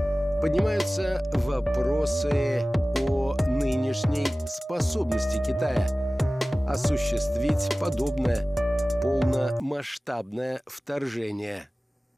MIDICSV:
0, 0, Header, 1, 4, 480
1, 0, Start_track
1, 0, Tempo, 431655
1, 1849, Time_signature, 4, 2, 24, 8
1, 10674, End_track
2, 0, Start_track
2, 0, Title_t, "Tine electric piano"
2, 0, Program_c, 0, 4
2, 0, Note_on_c, 0, 74, 98
2, 1837, Note_off_c, 0, 74, 0
2, 1851, Note_on_c, 0, 74, 105
2, 3768, Note_on_c, 0, 75, 99
2, 3770, Note_off_c, 0, 74, 0
2, 5675, Note_off_c, 0, 75, 0
2, 5688, Note_on_c, 0, 75, 102
2, 7609, Note_off_c, 0, 75, 0
2, 7610, Note_on_c, 0, 74, 98
2, 9518, Note_off_c, 0, 74, 0
2, 9531, Note_on_c, 0, 74, 108
2, 10674, Note_off_c, 0, 74, 0
2, 10674, End_track
3, 0, Start_track
3, 0, Title_t, "808-style bass"
3, 0, Program_c, 1, 38
3, 0, Note_on_c, 1, 31, 110
3, 409, Note_on_c, 1, 38, 102
3, 426, Note_off_c, 1, 31, 0
3, 536, Note_on_c, 1, 31, 102
3, 553, Note_off_c, 1, 38, 0
3, 644, Note_off_c, 1, 31, 0
3, 650, Note_on_c, 1, 43, 109
3, 1129, Note_on_c, 1, 32, 95
3, 1146, Note_off_c, 1, 43, 0
3, 1478, Note_off_c, 1, 32, 0
3, 1497, Note_on_c, 1, 31, 103
3, 1835, Note_off_c, 1, 31, 0
3, 1849, Note_on_c, 1, 34, 107
3, 2330, Note_on_c, 1, 41, 102
3, 2347, Note_off_c, 1, 34, 0
3, 2457, Note_on_c, 1, 34, 100
3, 2473, Note_off_c, 1, 41, 0
3, 2564, Note_off_c, 1, 34, 0
3, 2570, Note_on_c, 1, 46, 109
3, 3031, Note_off_c, 1, 46, 0
3, 3050, Note_on_c, 1, 34, 102
3, 3402, Note_off_c, 1, 34, 0
3, 3416, Note_on_c, 1, 34, 109
3, 3657, Note_on_c, 1, 36, 96
3, 3674, Note_off_c, 1, 34, 0
3, 3764, Note_off_c, 1, 36, 0
3, 3770, Note_on_c, 1, 32, 109
3, 4137, Note_on_c, 1, 44, 96
3, 4154, Note_off_c, 1, 32, 0
3, 4472, Note_off_c, 1, 44, 0
3, 4490, Note_on_c, 1, 44, 110
3, 4730, Note_on_c, 1, 39, 100
3, 4747, Note_off_c, 1, 44, 0
3, 4958, Note_off_c, 1, 39, 0
3, 5336, Note_on_c, 1, 39, 104
3, 5675, Note_off_c, 1, 39, 0
3, 5689, Note_on_c, 1, 36, 109
3, 6169, Note_on_c, 1, 48, 101
3, 6185, Note_off_c, 1, 36, 0
3, 6297, Note_on_c, 1, 36, 104
3, 6313, Note_off_c, 1, 48, 0
3, 6404, Note_off_c, 1, 36, 0
3, 6410, Note_on_c, 1, 36, 109
3, 6871, Note_off_c, 1, 36, 0
3, 6890, Note_on_c, 1, 48, 101
3, 7242, Note_off_c, 1, 48, 0
3, 7256, Note_on_c, 1, 36, 111
3, 7496, Note_on_c, 1, 48, 98
3, 7513, Note_off_c, 1, 36, 0
3, 7604, Note_off_c, 1, 48, 0
3, 7610, Note_on_c, 1, 31, 106
3, 8089, Note_on_c, 1, 38, 102
3, 8105, Note_off_c, 1, 31, 0
3, 8216, Note_on_c, 1, 31, 100
3, 8233, Note_off_c, 1, 38, 0
3, 8324, Note_off_c, 1, 31, 0
3, 8330, Note_on_c, 1, 43, 110
3, 8809, Note_on_c, 1, 32, 97
3, 8825, Note_off_c, 1, 43, 0
3, 9158, Note_off_c, 1, 32, 0
3, 9176, Note_on_c, 1, 31, 105
3, 9515, Note_off_c, 1, 31, 0
3, 9530, Note_on_c, 1, 34, 110
3, 10009, Note_on_c, 1, 41, 99
3, 10026, Note_off_c, 1, 34, 0
3, 10137, Note_on_c, 1, 34, 99
3, 10153, Note_off_c, 1, 41, 0
3, 10244, Note_off_c, 1, 34, 0
3, 10250, Note_on_c, 1, 46, 106
3, 10674, Note_off_c, 1, 46, 0
3, 10674, End_track
4, 0, Start_track
4, 0, Title_t, "Drums"
4, 650, Note_on_c, 9, 36, 90
4, 761, Note_off_c, 9, 36, 0
4, 890, Note_on_c, 9, 38, 118
4, 1001, Note_off_c, 9, 38, 0
4, 1497, Note_on_c, 9, 36, 88
4, 1608, Note_off_c, 9, 36, 0
4, 2570, Note_on_c, 9, 36, 88
4, 2681, Note_off_c, 9, 36, 0
4, 3050, Note_on_c, 9, 36, 97
4, 3161, Note_off_c, 9, 36, 0
4, 3290, Note_on_c, 9, 38, 119
4, 3402, Note_off_c, 9, 38, 0
4, 3416, Note_on_c, 9, 36, 85
4, 3528, Note_off_c, 9, 36, 0
4, 3769, Note_on_c, 9, 42, 80
4, 3770, Note_on_c, 9, 36, 109
4, 3880, Note_off_c, 9, 42, 0
4, 3881, Note_off_c, 9, 36, 0
4, 4011, Note_on_c, 9, 42, 71
4, 4122, Note_off_c, 9, 42, 0
4, 4137, Note_on_c, 9, 42, 78
4, 4248, Note_off_c, 9, 42, 0
4, 4490, Note_on_c, 9, 36, 87
4, 4601, Note_off_c, 9, 36, 0
4, 4617, Note_on_c, 9, 42, 77
4, 4728, Note_off_c, 9, 42, 0
4, 4729, Note_on_c, 9, 42, 51
4, 4730, Note_on_c, 9, 38, 119
4, 4810, Note_off_c, 9, 42, 0
4, 4810, Note_on_c, 9, 42, 60
4, 4841, Note_off_c, 9, 38, 0
4, 4890, Note_off_c, 9, 42, 0
4, 4890, Note_on_c, 9, 42, 61
4, 4969, Note_off_c, 9, 42, 0
4, 4969, Note_on_c, 9, 42, 72
4, 5049, Note_off_c, 9, 42, 0
4, 5049, Note_on_c, 9, 42, 76
4, 5130, Note_off_c, 9, 42, 0
4, 5130, Note_on_c, 9, 42, 84
4, 5241, Note_off_c, 9, 42, 0
4, 5336, Note_on_c, 9, 36, 86
4, 5447, Note_off_c, 9, 36, 0
4, 5448, Note_on_c, 9, 42, 91
4, 5559, Note_off_c, 9, 42, 0
4, 5690, Note_on_c, 9, 42, 83
4, 5801, Note_off_c, 9, 42, 0
4, 5931, Note_on_c, 9, 42, 75
4, 6042, Note_off_c, 9, 42, 0
4, 6056, Note_on_c, 9, 42, 79
4, 6167, Note_off_c, 9, 42, 0
4, 6410, Note_on_c, 9, 36, 89
4, 6521, Note_off_c, 9, 36, 0
4, 6537, Note_on_c, 9, 42, 79
4, 6648, Note_off_c, 9, 42, 0
4, 6890, Note_on_c, 9, 36, 97
4, 6890, Note_on_c, 9, 42, 72
4, 7001, Note_off_c, 9, 36, 0
4, 7002, Note_off_c, 9, 42, 0
4, 7130, Note_on_c, 9, 38, 122
4, 7241, Note_off_c, 9, 38, 0
4, 7256, Note_on_c, 9, 36, 86
4, 7367, Note_off_c, 9, 36, 0
4, 7498, Note_on_c, 9, 42, 69
4, 7610, Note_off_c, 9, 42, 0
4, 7610, Note_on_c, 9, 36, 109
4, 7610, Note_on_c, 9, 42, 78
4, 7721, Note_off_c, 9, 36, 0
4, 7721, Note_off_c, 9, 42, 0
4, 7851, Note_on_c, 9, 42, 75
4, 7962, Note_off_c, 9, 42, 0
4, 7976, Note_on_c, 9, 42, 78
4, 8087, Note_off_c, 9, 42, 0
4, 8330, Note_on_c, 9, 36, 94
4, 8441, Note_off_c, 9, 36, 0
4, 8457, Note_on_c, 9, 42, 76
4, 8568, Note_off_c, 9, 42, 0
4, 8570, Note_on_c, 9, 38, 116
4, 8570, Note_on_c, 9, 42, 52
4, 8650, Note_off_c, 9, 42, 0
4, 8650, Note_on_c, 9, 42, 59
4, 8681, Note_off_c, 9, 38, 0
4, 8730, Note_off_c, 9, 42, 0
4, 8730, Note_on_c, 9, 42, 65
4, 8810, Note_off_c, 9, 42, 0
4, 8810, Note_on_c, 9, 42, 68
4, 8889, Note_off_c, 9, 42, 0
4, 8889, Note_on_c, 9, 42, 75
4, 8969, Note_off_c, 9, 42, 0
4, 8969, Note_on_c, 9, 42, 82
4, 9081, Note_off_c, 9, 42, 0
4, 9176, Note_on_c, 9, 36, 87
4, 9287, Note_off_c, 9, 36, 0
4, 9287, Note_on_c, 9, 42, 90
4, 9398, Note_off_c, 9, 42, 0
4, 9529, Note_on_c, 9, 42, 80
4, 9640, Note_off_c, 9, 42, 0
4, 9771, Note_on_c, 9, 42, 72
4, 9882, Note_off_c, 9, 42, 0
4, 9896, Note_on_c, 9, 42, 75
4, 10007, Note_off_c, 9, 42, 0
4, 10250, Note_on_c, 9, 36, 89
4, 10361, Note_off_c, 9, 36, 0
4, 10377, Note_on_c, 9, 42, 74
4, 10488, Note_off_c, 9, 42, 0
4, 10674, End_track
0, 0, End_of_file